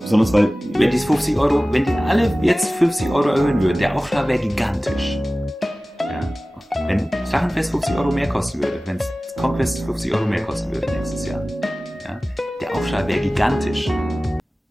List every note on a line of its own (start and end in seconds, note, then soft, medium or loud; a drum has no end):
0.00 1.06 F#3 medium
0.00 1.06 B3 soft
0.00 1.07 C#4 soft
0.00 1.07 D#4 soft
0.00 1.07 B4 medium
0.00 0.33 D#5 medium
0.00 closed hi-hat medium
0.23 0.34 A#1 medium
0.23 kick medium
0.23 closed hi-hat soft
0.36 0.48 B4 medium
0.36 closed hi-hat medium
0.61 closed hi-hat soft
0.74 1.06 F#1 medium
0.74 1.46 G#4 medium
0.74 closed hi-hat medium
0.98 closed hi-hat soft
1.12 1.43 G#1 medium
1.12 snare loud
1.12 closed hi-hat medium
1.36 kick medium
1.36 closed hi-hat medium
1.50 1.80 D2 medium
1.50 1.87 G#4 medium
1.50 snare soft
1.50 closed hi-hat medium
1.73 closed hi-hat soft
1.86 2.49 D#2 loud
1.86 2.42 F#3 medium
1.86 2.43 A3 medium
1.86 2.43 C#4 medium
1.86 2.44 D#4 medium
1.86 2.44 F#4 medium
1.86 2.44 A4 medium
1.86 kick medium
1.86 closed hi-hat medium
2.11 closed hi-hat soft
2.24 kick medium
2.24 closed hi-hat medium
2.48 3.60 F#4 medium
2.48 closed hi-hat soft
2.62 snare loud
2.62 closed hi-hat medium
2.85 closed hi-hat soft
2.99 3.36 F#3 medium
2.99 3.37 A#3 medium
2.99 3.37 C4 medium
2.99 3.38 D#4 medium
2.99 3.38 G#4 medium
2.99 kick medium
2.99 closed hi-hat medium
3.22 closed hi-hat soft
3.36 3.68 G#1 medium
3.36 3.84 F#3 medium
3.36 3.84 A#3 medium
3.36 3.84 C4 medium
3.36 3.85 D#4 medium
3.36 3.85 G#4 medium
3.36 closed hi-hat medium
3.60 4.12 E4 medium
3.60 closed hi-hat soft
3.75 4.06 F#1 medium
3.75 closed hi-hat medium
3.98 closed hi-hat medium
4.12 4.43 G#1 medium
4.12 4.83 C5 medium
4.12 snare loud
4.12 closed hi-hat medium
4.37 closed hi-hat medium
4.50 4.80 C2 medium
4.50 snare soft
4.50 closed hi-hat medium
4.74 closed hi-hat soft
4.87 5.49 C#2 loud
4.87 5.16 E3 medium
4.87 5.16 B3 soft
4.87 5.16 C#4 medium
4.87 5.17 D#4 medium
4.87 5.17 G#4 medium
4.87 5.58 C#5 loud
4.87 kick loud
4.87 closed hi-hat medium
5.11 closed hi-hat soft
5.24 closed hi-hat medium
5.48 closed hi-hat soft
5.62 5.73 D#5 medium
5.62 snare loud
5.62 closed hi-hat medium
5.84 closed hi-hat medium
5.99 6.28 E3 medium
5.99 6.29 B3 medium
5.99 6.29 C#4 medium
5.99 6.29 D#4 medium
5.99 6.30 G#4 medium
5.99 6.65 F#5 loud
5.99 closed hi-hat medium
6.22 kick medium
6.22 closed hi-hat soft
6.35 closed hi-hat medium
6.61 closed hi-hat soft
6.72 7.05 D#2 medium
6.72 6.75 F#5 medium
6.72 closed hi-hat medium
6.76 7.10 E5 loud
6.98 closed hi-hat soft
7.12 7.43 B1 medium
7.12 7.78 D#5 medium
7.12 snare loud
7.12 closed hi-hat medium
7.36 kick medium
7.36 closed hi-hat medium
7.49 7.80 A1 medium
7.49 snare soft
7.49 closed hi-hat medium
7.73 closed hi-hat soft
7.83 8.16 F3 medium
7.83 7.86 E5 medium
7.83 8.64 F5 loud
7.83 kick loud
7.83 closed hi-hat medium
7.88 8.49 A#1 loud
7.88 8.16 A#3 medium
7.88 8.17 C4 medium
7.88 8.17 C#4 medium
7.88 8.17 G#4 medium
8.11 closed hi-hat medium
8.24 kick medium
8.24 closed hi-hat medium
8.48 closed hi-hat soft
8.62 8.73 C#5 medium
8.62 snare loud
8.62 closed hi-hat medium
8.86 closed hi-hat medium
9.00 10.12 C#5 medium
9.00 kick medium
9.00 closed hi-hat medium
9.23 closed hi-hat soft
9.36 9.68 A1 medium
9.36 9.83 E3 medium
9.36 9.84 A3 medium
9.36 9.84 B3 medium
9.36 9.84 C#4 medium
9.36 9.85 G4 medium
9.36 closed hi-hat medium
9.62 kick medium
9.62 closed hi-hat soft
9.75 10.06 A1 medium
9.75 closed hi-hat medium
10.00 closed hi-hat medium
10.13 10.43 A2 medium
10.13 10.82 C#5 medium
10.13 snare loud
10.13 closed hi-hat medium
10.37 closed hi-hat medium
10.50 10.81 A1 loud
10.50 snare soft
10.50 closed hi-hat medium
10.74 closed hi-hat medium
10.83 11.93 D#3 medium
10.83 10.87 C5 medium
10.87 11.49 G#1 loud
10.87 11.94 A#3 soft
10.87 11.94 B3 medium
10.87 11.94 C#4 medium
10.87 10.96 F4 soft
10.87 11.65 C#5 medium
10.87 kick medium
10.87 closed hi-hat medium
10.96 11.98 F#4 medium
11.11 closed hi-hat soft
11.25 closed hi-hat medium
11.49 closed hi-hat soft
11.63 12.40 D#5 medium
11.63 snare loud
11.63 closed hi-hat medium
11.86 closed hi-hat soft
12.00 closed hi-hat medium
12.23 kick medium
12.23 closed hi-hat soft
12.37 12.69 B4 medium
12.37 closed hi-hat medium
12.61 closed hi-hat soft
12.70 12.75 A#4 medium
12.74 13.06 A#1 medium
12.74 13.03 D#3 medium
12.74 13.03 A#3 medium
12.74 13.03 B3 medium
12.74 13.04 C#4 soft
12.74 13.04 G#4 medium
12.74 13.11 G#4 medium
12.74 closed hi-hat medium
12.98 closed hi-hat soft
13.12 13.43 F#1 medium
13.12 snare loud
13.12 closed hi-hat medium
13.16 13.49 G#4 medium
13.35 kick medium
13.35 closed hi-hat medium
13.48 13.81 D2 medium
13.48 13.78 F#3 medium
13.48 13.78 A3 soft
13.48 13.78 C#4 soft
13.48 13.79 D#4 medium
13.48 13.79 F#4 medium
13.48 snare soft
13.48 closed hi-hat medium
13.52 13.89 G#4 medium
13.73 closed hi-hat soft
13.85 14.40 D#2 loud
13.85 14.15 F#3 medium
13.85 14.15 A3 medium
13.85 14.15 C#4 medium
13.85 14.16 D#4 medium
13.85 14.16 F#4 medium
13.85 kick loud
13.85 closed hi-hat medium
13.89 14.40 F#4 medium
14.10 closed hi-hat soft
14.24 kick medium
14.24 closed hi-hat medium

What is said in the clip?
besonders weil wenn die 50 Euro, wenn die alle jetzt 50 Euro erhöhen würden, der Aufschlag wäre gigantisch. Ja. Wenn Drachenfest 50 Euro mehr kosten würde, wenn Conquest 50 Euro mehr kosten würde nächstes Jahr, ja, der Aufschlag wäre gigantisch.